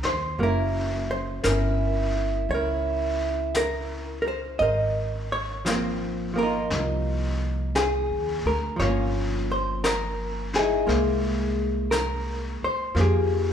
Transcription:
0.00 0.36 D#2 medium
0.00 0.37 A#3 soft
0.00 0.38 C#4 soft
0.00 0.39 G#4 soft
0.00 snare soft
0.05 0.36 C5 medium
0.38 1.40 F#1 medium
0.38 4.60 F#3 soft
0.38 4.61 A#3 soft
0.38 brush sweep soft
0.43 1.46 E4 medium
0.43 1.43 A#4 medium
1.11 1.44 C5 medium
1.43 2.45 G1 medium
1.43 3.52 C#4 soft
1.43 2.54 E4 soft
1.43 2.45 A#4 medium
1.43 brush sweep soft
1.43 snare soft
1.43 hi-hat pedal medium
2.49 4.56 C#2 medium
2.49 3.51 C#5 medium
2.49 brush sweep soft
2.54 4.59 E4 soft
2.54 3.56 A#4 soft
3.54 4.21 A#4 medium
3.54 brush sweep soft
3.54 snare soft
3.54 hi-hat pedal soft
4.22 4.27 A#4 soft
4.28 4.61 C5 medium
4.59 6.66 G#1 medium
4.59 6.35 A#4 medium
4.59 5.66 C5 soft
4.59 5.28 D#5 medium
4.59 brush sweep soft
5.32 5.63 C#5 medium
5.65 6.33 F3 soft
5.65 6.35 A#3 soft
5.65 brush sweep soft
5.65 snare soft
5.65 hi-hat pedal soft
5.70 6.36 C4 soft
6.34 8.75 F3 soft
6.34 8.79 A#3 soft
6.34 6.42 C4 soft
6.39 8.45 D#4 soft
6.39 7.71 A#4 medium
6.43 7.75 F4 soft
6.70 8.06 C2 medium
6.70 brush sweep soft
6.70 snare soft
7.75 8.43 G#4 medium
7.75 brush sweep soft
7.75 snare soft
7.75 hi-hat pedal soft
8.10 8.42 D#2 soft
8.45 8.77 D2 medium
8.45 8.77 A#4 medium
8.76 10.83 G1 medium
8.76 10.86 F3 soft
8.76 9.47 C#5 medium
8.76 brush sweep soft
8.76 snare soft
8.82 10.58 A#3 soft
8.82 10.85 F4 medium
8.82 9.83 A#4 soft
8.87 10.58 C#4 soft
9.52 9.81 C5 medium
9.84 10.51 A#4 medium
9.84 brush sweep soft
9.84 snare soft
9.84 hi-hat pedal soft
10.53 11.91 G#4 medium
10.53 snare soft
10.58 10.87 D#4 soft
10.58 12.61 E4 soft
10.87 12.59 C2 medium
10.87 12.94 G#3 soft
10.87 12.94 A#3 soft
10.87 brush sweep soft
10.87 snare soft
11.91 12.59 A#4 medium
11.91 brush sweep soft
11.91 snare soft
11.91 hi-hat pedal soft
12.63 12.97 C5 medium
12.63 muted upright bass stroke soft
12.95 13.52 F2 medium
12.95 13.52 F3 soft
12.95 13.52 A#3 soft
12.95 brush sweep soft
12.95 snare soft
13.00 13.52 G4 medium
13.00 13.52 G#4 medium

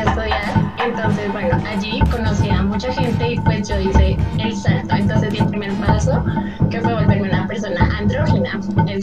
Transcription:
0.06 taiko rim medium
0.06 taiko medium
0.06 taiko high medium
0.06 high woodblock medium
0.31 taiko rim medium
0.31 high woodblock soft
0.45 taiko high soft
0.45 high woodblock soft
0.55 taiko low-mid medium
0.55 taiko mid medium
0.55 taiko high medium
0.55 high woodblock medium
0.79 taiko rim medium
0.79 high woodblock soft
0.94 taiko high soft
0.94 high woodblock soft
1.04 taiko low-mid medium
1.04 taiko mid medium
1.04 taiko high medium
1.04 high woodblock soft
1.29 high woodblock soft
1.43 taiko high soft
1.43 high woodblock soft
1.52 taiko low-mid medium
1.52 taiko mid medium
1.52 taiko high medium
1.52 high woodblock medium
1.77 high woodblock soft
1.91 taiko high soft
1.91 high woodblock soft
2.00 taiko medium
2.00 taiko low-mid medium
2.00 taiko mid medium
2.00 taiko high medium
2.00 high woodblock medium
2.24 taiko low-mid medium
2.24 taiko mid medium
2.24 taiko high soft
2.24 high woodblock soft
2.39 taiko low-mid medium
2.39 taiko mid medium
2.39 taiko high soft
2.39 high woodblock soft
2.49 taiko medium
2.49 taiko low-mid medium
2.49 taiko mid medium
2.49 taiko high medium
2.49 high woodblock soft
2.74 high woodblock soft
2.88 taiko high soft
2.88 high woodblock soft
2.97 taiko low-mid medium
2.97 taiko mid medium
2.97 taiko high medium
2.97 high woodblock soft
3.12 taiko low-mid medium
3.12 taiko mid medium
3.21 taiko low-mid medium
3.21 taiko mid medium
3.21 high woodblock soft
3.36 taiko low-mid medium
3.36 taiko mid medium
3.36 taiko high soft
3.36 high woodblock soft
3.45 taiko low-mid medium
3.45 taiko mid medium
3.45 taiko high medium
3.45 high woodblock medium
3.71 taiko medium
3.71 high woodblock soft
3.85 taiko high soft
3.85 high woodblock soft
3.94 taiko loud
3.94 taiko low-mid medium
3.94 taiko mid medium
3.94 taiko high medium
3.94 high woodblock medium
4.09 taiko low-mid medium
4.09 taiko mid medium
4.18 taiko low-mid medium
4.18 taiko mid medium
4.18 taiko high medium
4.33 taiko low-mid medium
4.33 taiko mid medium
4.33 taiko high medium
4.44 taiko high medium
4.44 high woodblock soft
4.67 taiko low-mid medium
4.67 taiko mid loud
4.67 taiko high medium
4.83 taiko high medium
4.91 taiko low-mid medium
4.91 taiko mid medium
4.91 taiko high medium
4.91 high woodblock medium
5.05 taiko low-mid medium
5.05 taiko mid medium
5.15 taiko low-mid loud
5.15 taiko mid loud
5.15 taiko high medium
5.15 high woodblock soft
5.31 taiko high medium
5.39 taiko low-mid loud
5.39 taiko mid loud
5.39 taiko high medium
5.39 high woodblock soft
5.78 taiko high medium
5.87 taiko loud
5.87 taiko low-mid medium
5.87 taiko mid medium
5.87 taiko high medium
5.87 high woodblock medium
6.02 taiko low-mid medium
6.02 taiko mid medium
6.12 taiko low-mid medium
6.12 taiko mid medium
6.12 taiko high medium
6.27 taiko low-mid medium
6.27 taiko mid medium
6.27 taiko high medium
6.36 taiko high medium
6.36 high woodblock soft
6.60 taiko low-mid medium
6.60 taiko mid loud
6.60 taiko high medium
6.74 taiko high medium
6.84 taiko low-mid medium
6.84 taiko mid medium
6.84 taiko high medium
6.84 high woodblock medium
6.98 taiko low-mid medium
6.98 taiko mid medium
7.08 taiko low-mid loud
7.08 taiko mid medium
7.08 taiko high medium
7.08 high woodblock soft
7.23 taiko high medium
7.31 taiko low-mid loud
7.31 taiko mid loud
7.31 taiko high medium
7.31 high woodblock soft
7.71 taiko high medium
7.80 taiko medium
7.80 taiko low-mid medium
7.80 taiko mid loud
7.80 taiko high medium
7.80 high woodblock medium
8.04 taiko low-mid medium
8.04 taiko mid medium
8.04 taiko high medium
8.18 taiko low-mid medium
8.18 taiko mid medium
8.18 taiko high medium
8.28 taiko low-mid loud
8.28 taiko mid loud
8.28 taiko high medium
8.28 high woodblock soft
8.53 taiko high medium
8.68 taiko high medium
8.77 taiko low-mid loud
8.77 taiko mid loud
8.77 taiko high medium
8.77 high woodblock medium

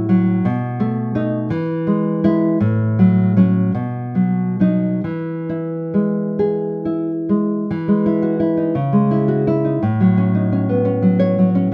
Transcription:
0.00 0.42 A2 medium
0.00 0.46 E4 medium
0.09 0.46 F#3 medium
0.45 1.48 B2 medium
0.80 1.14 A3 medium
1.15 1.48 A3 soft
1.15 1.48 D#4 medium
1.50 2.57 E3 medium
1.87 2.23 G#3 medium
2.24 2.58 G#3 medium
2.24 2.58 E4 medium
2.60 3.72 A2 medium
2.99 3.35 F#3 medium
3.37 3.72 F#3 soft
3.37 3.72 C#4 medium
3.75 5.00 B2 medium
4.15 4.59 F#3 soft
4.60 5.00 F#3 soft
4.60 5.01 D#4 medium
5.04 7.64 E3 medium
5.49 6.84 E4 soft
5.94 7.28 G#3 soft
6.39 7.11 G#4 medium
6.85 7.69 E4 soft
7.29 7.69 G#3 soft
7.71 8.72 E3 medium
7.88 8.75 G#3 soft
8.06 8.38 E4 medium
8.22 8.40 F#4 medium
8.40 8.74 E4 soft
8.57 8.75 D#4 soft
8.75 9.79 C#3 medium
8.93 9.83 G#3 soft
9.11 9.46 E4 soft
9.28 9.46 F#4 medium
9.47 9.83 E4 medium
9.65 9.83 D#4 soft
9.83 11.74 A2 medium
10.00 11.01 F#3 soft
10.17 10.51 C#4 medium
10.35 10.69 D#4 soft
10.52 10.84 C#4 soft
10.69 11.73 B3 soft
10.85 11.54 C#4 soft
11.02 11.37 F#3 soft
11.19 11.48 C#5 medium
11.39 11.71 F#3 soft
11.55 11.74 C#4 medium

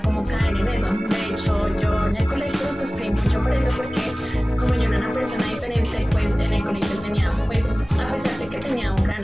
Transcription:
0.03 0.37 G#2 medium
0.03 0.38 E3 medium
0.03 0.38 B3 medium
0.03 0.37 C#4 medium
0.03 kick medium
0.25 0.38 F1 medium
0.38 0.88 F#1 loud
0.38 1.06 F#3 medium
0.38 1.06 C#4 medium
0.38 1.07 E4 medium
0.38 1.07 A4 loud
0.38 kick loud
1.08 2.10 F#3 medium
1.08 2.10 C#4 medium
1.08 2.11 E4 medium
1.08 2.11 A4 loud
1.08 snare loud
1.08 clap medium
1.46 1.77 E1 medium
1.46 kick loud
1.83 2.13 F#1 medium
1.83 kick loud
2.18 3.18 F#3 medium
2.18 3.19 C#4 medium
2.18 3.19 E4 medium
2.18 3.20 A4 medium
2.18 kick medium
2.54 snare loud
2.54 clap medium
3.11 3.23 A#1 medium
3.24 3.73 B1 loud
3.24 5.58 B2 medium
3.24 5.58 B3 medium
3.24 5.59 D#4 medium
3.24 5.59 A4 loud
3.24 kick loud
3.97 snare loud
3.97 clap medium
4.33 4.70 A1 medium
4.69 4.99 B1 medium
4.69 kick loud
5.40 snare loud
5.40 clap medium
5.75 6.09 B2 medium
5.75 6.09 B3 medium
5.75 6.10 D#4 medium
5.75 6.10 A4 medium
5.75 kick medium
5.97 6.09 G#1 medium
6.09 6.59 A1 loud
6.09 6.77 A2 medium
6.09 6.77 E3 medium
6.09 6.78 G#3 medium
6.09 6.78 C#4 loud
6.09 kick loud
6.09 closed hi-hat loud
6.81 7.82 E3 medium
6.81 7.83 G#3 medium
6.81 7.82 A3 medium
6.81 7.83 C#4 medium
6.81 snare loud
6.81 clap medium
6.81 closed hi-hat medium
7.18 7.48 G#1 medium
7.18 kick loud
7.54 7.84 A1 medium
7.54 kick loud
7.54 closed hi-hat loud
7.90 8.90 A2 medium
7.90 8.90 E3 medium
7.90 8.91 G#3 medium
7.90 8.91 C#4 medium
7.90 kick medium
8.25 snare loud
8.25 clap medium
8.25 closed hi-hat medium
8.62 closed hi-hat medium
8.83 8.95 G1 medium
8.95 9.12 G#1 loud
8.95 9.12 G#2 medium
8.95 9.12 E3 medium
8.95 9.12 B3 medium
8.95 9.12 C#4 loud
8.95 kick loud
8.95 closed hi-hat loud

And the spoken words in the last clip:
como caer en eso. De hecho, yo en el colegio sufrí mucho por eso, porque como yo era una persona diferente, pues en el colegio tenía, pues a pesar de que tenía un gran